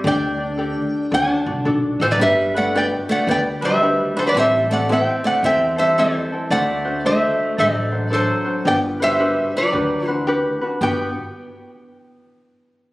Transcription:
0.04 D2 D4 G4 A4 D5
0.08 G5
0.38 D4 G4 D5
0.57 D4 G4 A4 D5
1.11 D2 D4 F#4 A4 D5 F#5 G#5
1.31 A5
1.46 C2 D4 F#4 D5
1.65 B1 D4 F#4 A4 D5
2.00 A1 E3 D4 F#4 A4 C5 D5
2.11 F#3 B4 D5
2.19 G1 G3 D4 F#4 G4 B4
2.23 E5
2.54 A3 D4 F#4 B4 D5 F#5
2.74 B3 D4 F#4 G4 B4 D5 G5
3.09 A3 D5 F#5
3.27 D2 B3 D4 F#4 G4 B4 D5
3.31 G5
3.61 G3 D4 F#4 B4 C5
3.65 E5
3.82 D4 F#4 G4 B4
4.16 E3 D4 F#4 A4 B4 C5
4.26 F#3 B4 D5
4.35 A1 G3 C4 E4 G4 A4 C5
4.40 E5
4.69 A3 C4 E4 A4 D5
4.73 F#5
4.89 C4 E4 G4 A4 E5 G5
5.24 A3 D5 F#5
5.43 E2 C4 E4 G4 A4 E5 G5
5.77 G3 C4 E4 A4 C5 E5
5.97 E3 C4 E4 G4 A4 C5
6.32 C4 E4 A4
6.50 D2 A3 D4 F#4 A4 C5 D5 F#5
6.85 D4 F#4 C5
7.05 A3 D4 F#4 A4 C5 E5
7.58 A1 F#3 D4 F#4 A4 C5 D5
7.92 D4 F#4 C5
8.10 D4 F#4 A4 C5
8.15 F#3
8.45 D4 F#4 C5
8.65 G1 B3 D4 F#4 G4 B4 D5 G5
9.00 G3 D4 F#4 B4 C5 E5
9.19 D4 F#4 G4 B4
9.57 F#3 B4 D5
9.72 D2 D4 F#4 G4 B4
10.06 E3 D4 F#4 B4 C5
10.27 D4 F#4 G4 B4
10.61 D4 F#4 B4
10.81 G1 B3 D4 F#4 G4 B4 G5

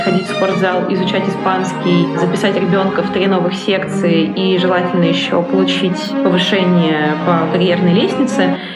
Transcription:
Already playing: F5 F6
0.05 D2 A#3 G#4
0.27 D2 A#3 G#4 D#5 D#6
0.49 D2 A#3 G#4 D5 D6
0.70 D2 A#3 G#4
0.93 C#2 A#3 D#4
1.15 G4 G5
1.37 D#2 C4 D#4 G#4 G#5
1.60 A#4 A#5
1.83 D#2 C#4 G4 C5 C6
2.06 A#4 A#5
2.29 G#1 G#2 C4 G#4 G#5
3.68 G#1 D#3 D#5
3.90 G3 G4
4.12 A#1 F3 G#3 G#4
4.35 A#3 A#4
4.57 C2 D#3 C4 C5
5.01 C#2 F3 C#4 C#5 F5
5.23 C4 C5
5.45 F2 C#4 C#5 A#5
5.67 G#5
5.88 D#2 G#3 D#4 D#5
6.11 C#4 C#5
6.33 C#2 G3 D#4 D#5 G5
6.55 D#4 D#5
6.77 D#2 F3 F4 F5 G5
6.99 D#4 D#5
7.21 C#2 C#4 C#5 A#5
7.43 A#3 A#4
7.65 C2 D#3 G#3 G#4 G#5
7.99 A#3 A#4
8.09 C#2 G#3 C4 C5 G#5
8.31 C#4 C#5
8.52 D#2 G3 D#4 G5

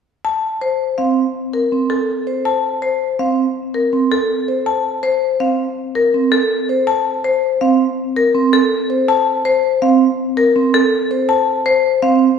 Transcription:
0.25 A5
0.61 C5
0.98 C4 F5
1.53 A#4
1.72 C4
1.90 A4
2.27 C5
2.45 A5
2.82 C5
3.19 C4 F5
3.74 A#4
3.93 C4
4.12 A4
4.48 C5
4.66 A5
5.03 C5
5.40 C4 F5
5.95 A#4
6.14 C4
6.32 A4
6.69 C5
6.87 A5
7.24 C5
7.61 C4 F5
8.16 A#4
8.35 C4
8.53 A4
8.90 C5
9.08 A5
9.45 C5
9.82 C4 F5
10.37 A#4
10.56 C4
10.74 A4
11.11 C5
11.29 A5
11.66 C5
12.02 C4 F5

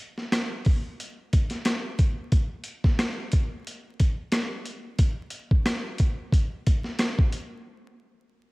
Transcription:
0.18 snare
0.32 cross-stick, snare, closed hi-hat
0.65 kick, open hi-hat
1.00 closed hi-hat
1.33 kick, closed hi-hat
1.50 snare, closed hi-hat
1.65 cross-stick, snare, closed hi-hat
1.99 kick, closed hi-hat
2.32 kick, closed hi-hat
2.64 closed hi-hat
2.84 kick, snare
2.99 cross-stick, snare, closed hi-hat
3.32 kick, closed hi-hat
3.67 closed hi-hat
4.00 kick, closed hi-hat
4.32 cross-stick, snare, closed hi-hat
4.65 closed hi-hat
4.99 kick, closed hi-hat
5.30 closed hi-hat
5.51 kick
5.66 cross-stick, snare, closed hi-hat
5.98 kick, closed hi-hat
6.32 kick, closed hi-hat
6.66 kick, closed hi-hat
6.84 snare
6.99 cross-stick, snare, closed hi-hat
7.19 kick
7.32 closed hi-hat

